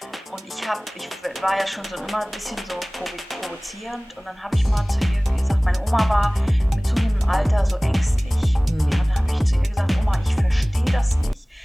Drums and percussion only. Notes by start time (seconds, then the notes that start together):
0.01 mid tom, shaker
0.13 kick, snare, shaker
0.26 shaker
0.38 closed hi-hat
0.50 shaker
0.62 kick, snare, shaker
0.75 shaker
0.87 snare, closed hi-hat
0.99 mid tom, shaker
1.11 kick, snare, shaker
1.24 shaker
1.36 snare, closed hi-hat
1.48 shaker
1.60 kick, snare, shaker
1.72 shaker
1.84 snare, closed hi-hat
1.97 shaker
2.09 kick, snare, shaker
2.21 shaker
2.33 snare, closed hi-hat
2.45 mid tom, shaker
2.57 kick, snare, shaker
2.70 snare, shaker
2.82 snare, closed hi-hat
2.94 snare, mid tom, shaker
3.06 kick, snare, shaker
3.18 snare, shaker
3.31 snare, closed hi-hat
3.43 snare, shaker
4.53 kick, crash, shaker
4.65 shaker
4.77 closed hi-hat, mid tom
4.89 low woodblock, shaker
5.01 kick, snare, shaker
5.14 shaker
5.26 closed hi-hat
5.38 shaker
5.50 kick, low woodblock, shaker
5.62 shaker
5.74 closed hi-hat
5.87 shaker
5.99 kick, snare, shaker
6.11 low woodblock, shaker
6.23 closed hi-hat, mid tom
6.36 shaker
6.48 kick, shaker
6.60 shaker
6.72 closed hi-hat, mid tom, low woodblock
6.84 shaker
6.97 kick, snare, shaker
7.09 shaker
7.21 closed hi-hat
7.33 low woodblock, shaker
7.45 kick, shaker
7.58 shaker
7.70 closed hi-hat
7.82 mid tom, shaker
7.94 kick, snare, low woodblock, shaker
8.07 mid tom, shaker
8.19 closed hi-hat
8.31 shaker
8.43 kick, shaker
8.55 low woodblock, shaker
8.67 closed hi-hat, mid tom
8.80 shaker
8.92 kick, snare, shaker
9.04 shaker
9.16 closed hi-hat, low woodblock
9.29 shaker
9.40 kick, shaker
9.53 shaker
9.65 closed hi-hat
9.77 low woodblock, shaker
9.89 kick, snare, shaker
10.02 shaker
10.14 closed hi-hat, mid tom
10.26 shaker
10.38 kick, low woodblock, shaker
10.50 shaker
10.62 closed hi-hat, mid tom
10.75 shaker
10.87 kick, snare, shaker
10.99 low woodblock, shaker
11.11 closed hi-hat
11.23 shaker